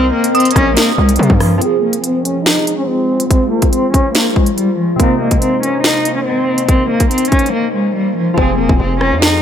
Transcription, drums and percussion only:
0.24 closed hi-hat
0.35 closed hi-hat
0.40 closed hi-hat
0.45 closed hi-hat
0.51 closed hi-hat
0.56 kick, cross-stick, closed hi-hat
0.77 snare, closed hi-hat
1.09 closed hi-hat
1.16 closed hi-hat
1.23 closed hi-hat
1.30 kick
1.40 cross-stick, open hi-hat
1.62 closed hi-hat
1.93 closed hi-hat
2.04 closed hi-hat
2.25 closed hi-hat
2.46 snare
2.67 closed hi-hat
3.20 closed hi-hat
3.31 kick, closed hi-hat
3.62 kick, closed hi-hat
3.73 closed hi-hat
3.94 kick, closed hi-hat
4.15 snare, closed hi-hat
4.36 kick
4.46 closed hi-hat
4.58 closed hi-hat
5.00 kick, closed hi-hat
5.31 kick, closed hi-hat
5.42 closed hi-hat
5.63 closed hi-hat
5.84 snare
6.05 closed hi-hat
6.58 closed hi-hat
6.69 kick, closed hi-hat
7.00 kick, closed hi-hat
7.11 closed hi-hat
7.18 closed hi-hat
7.25 closed hi-hat
7.32 kick, closed hi-hat
7.39 closed hi-hat
7.46 closed hi-hat
8.38 kick
8.69 kick
9.01 cross-stick
9.22 snare

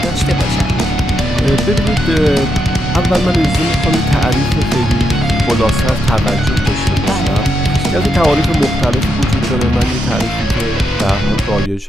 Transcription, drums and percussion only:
0.03 snare, china
0.21 kick
0.31 kick
0.41 kick, china
0.60 kick
0.70 kick
0.79 snare, china
0.99 kick
1.09 kick
1.19 kick, china
1.39 kick
1.48 kick
1.58 snare, china
1.77 kick
1.87 kick
1.97 kick, china
2.17 kick
2.26 kick
2.36 snare, china
2.56 kick
2.66 kick
2.75 kick, china
2.95 kick
3.05 kick
3.15 snare, china
3.35 kick
3.45 kick
3.55 kick, china, crash
3.74 kick
3.84 kick
3.93 snare, china
4.13 kick
4.23 kick
4.32 kick, china
4.52 kick
4.62 kick
4.71 snare, china
4.91 kick
5.01 kick
5.10 kick, china
5.30 kick
5.40 kick
5.49 snare, china
5.69 kick
5.79 kick
5.88 kick, china
6.08 kick
6.18 kick
6.28 snare, china
6.47 kick
6.57 kick
6.67 kick, china
6.87 kick
6.97 kick
7.07 snare, china
7.27 kick
7.36 kick
7.46 kick, china
7.66 kick
7.75 kick
7.84 snare, china
8.05 kick
8.15 kick
8.24 kick, china
8.44 kick
8.54 kick
8.62 snare, china
8.83 kick
8.93 kick
9.02 kick, china
9.23 kick
9.33 kick
9.43 snare
9.61 floor tom
9.81 kick, crash
10.20 snare, ride bell
10.50 kick
10.60 ride bell
10.80 kick
11.00 snare, ride bell
11.09 kick
11.39 kick, ride bell

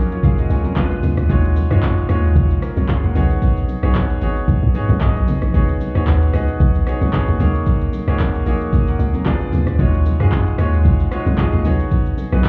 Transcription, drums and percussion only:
0.12 shaker
0.23 kick, low conga, shaker
0.38 shaker
0.50 open hi-hat, shaker
0.64 high bongo, low bongo, shaker
0.76 kick, clap, high bongo, shaker
0.91 shaker
1.03 open hi-hat, high bongo, low bongo, low conga, shaker
1.17 cross-stick, shaker
1.30 kick, low conga, shaker
1.44 shaker
1.56 open hi-hat, low bongo, shaker
1.71 cross-stick, shaker
1.83 kick, clap, high bongo, shaker
1.97 shaker
2.09 cross-stick, open hi-hat, shaker
2.24 shaker
2.36 kick, low conga, shaker
2.50 shaker
2.62 cross-stick, open hi-hat, shaker
2.77 high bongo, low bongo, shaker
2.89 kick, clap, high bongo, shaker
3.03 shaker
3.15 open hi-hat, high bongo, low bongo, low conga, shaker
3.30 shaker
3.42 kick, low conga, shaker
3.56 shaker
3.68 open hi-hat, low bongo, shaker
3.83 cross-stick, shaker
3.95 kick, clap, high bongo, shaker
4.10 shaker
4.21 open hi-hat, shaker
4.36 shaker
4.48 kick, low conga, shaker
4.63 mid tom
4.75 open hi-hat, shaker
4.89 mid tom, high bongo, low bongo, shaker
5.01 kick, clap, high bongo, shaker
5.16 shaker
5.28 open hi-hat, high bongo, low bongo, low conga, shaker
5.42 cross-stick, shaker
5.54 kick, low conga, shaker
5.69 shaker
5.80 open hi-hat, low bongo, shaker
5.95 cross-stick, shaker
6.07 kick, clap, high bongo, shaker
6.22 shaker
6.33 cross-stick, open hi-hat, shaker
6.48 shaker
6.60 kick, low conga, shaker
6.75 shaker
6.87 cross-stick, open hi-hat, shaker
7.01 high bongo, low bongo, shaker
7.13 kick, clap, high bongo, shaker
7.28 shaker
7.40 open hi-hat, high bongo, low bongo, low conga, shaker
7.54 shaker
7.66 kick, low conga, shaker
7.81 shaker
7.93 open hi-hat, low bongo, shaker
8.08 cross-stick, shaker
8.19 kick, clap, high bongo, shaker
8.34 shaker
8.46 open hi-hat, shaker
8.61 shaker
8.73 kick, low conga, shaker
8.87 shaker
8.99 open hi-hat, shaker
9.14 high bongo, low bongo, shaker
9.26 kick, clap, high bongo, shaker
9.40 shaker
9.52 open hi-hat, high bongo, low bongo, low conga, shaker
9.67 cross-stick, shaker
9.79 kick, low conga, shaker
9.94 shaker
10.05 open hi-hat, low bongo, shaker
10.20 cross-stick, shaker
10.32 kick, clap, high bongo, shaker
10.47 shaker
10.58 cross-stick, open hi-hat, shaker
10.73 shaker
10.85 kick, low conga, shaker
11.00 shaker
11.12 cross-stick, open hi-hat, shaker
11.26 high bongo, low bongo, shaker
11.38 kick, clap, high bongo, shaker
11.53 shaker
11.65 open hi-hat, high bongo, low bongo, low conga, shaker
11.79 shaker
11.91 kick, low conga, shaker
12.06 shaker
12.17 open hi-hat, low bongo, shaker
12.32 cross-stick, low bongo, shaker
12.44 kick, clap, high bongo, shaker

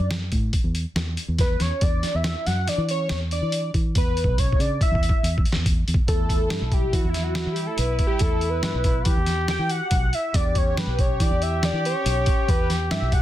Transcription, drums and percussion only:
0.11 snare, closed hi-hat
0.32 kick, closed hi-hat
0.53 kick, closed hi-hat
0.75 closed hi-hat
0.96 snare, closed hi-hat
1.17 closed hi-hat
1.38 kick, snare, closed hi-hat
1.60 snare, closed hi-hat
1.81 kick, closed hi-hat
2.03 snare, closed hi-hat
2.24 snare, closed hi-hat
2.46 snare, closed hi-hat
2.68 snare, closed hi-hat
2.89 closed hi-hat
3.09 snare, closed hi-hat
3.31 closed hi-hat
3.52 closed hi-hat
3.74 kick, closed hi-hat
3.95 kick, closed hi-hat
4.17 closed hi-hat
4.24 kick
4.38 kick, closed hi-hat
4.53 kick
4.60 closed hi-hat
4.81 kick, closed hi-hat
4.95 kick
5.03 closed hi-hat
5.09 kick
5.24 closed hi-hat
5.38 kick
5.45 closed hi-hat
5.52 snare
5.66 kick, closed hi-hat
5.88 closed hi-hat
5.94 kick
6.08 kick, closed hi-hat
6.29 kick, closed hi-hat
6.50 snare, closed hi-hat
6.72 kick, closed hi-hat
6.93 kick, closed hi-hat
7.14 snare, closed hi-hat
7.35 snare, closed hi-hat
7.56 closed hi-hat
7.78 closed hi-hat
7.99 kick, closed hi-hat
8.19 kick, closed hi-hat
8.41 closed hi-hat
8.63 snare, closed hi-hat
8.84 kick, closed hi-hat
9.05 kick, closed hi-hat
9.26 snare, closed hi-hat
9.48 snare, closed hi-hat
9.69 closed hi-hat
9.91 kick, closed hi-hat
10.13 closed hi-hat
10.34 kick, closed hi-hat
10.55 kick, closed hi-hat
10.77 snare, closed hi-hat
10.99 kick, closed hi-hat
11.20 kick, closed hi-hat
11.42 closed hi-hat
11.63 snare, closed hi-hat
11.85 closed hi-hat
12.06 closed hi-hat
12.26 kick, closed hi-hat
12.48 kick, closed hi-hat
12.70 snare, closed hi-hat
12.91 snare, closed hi-hat
13.12 kick, closed hi-hat

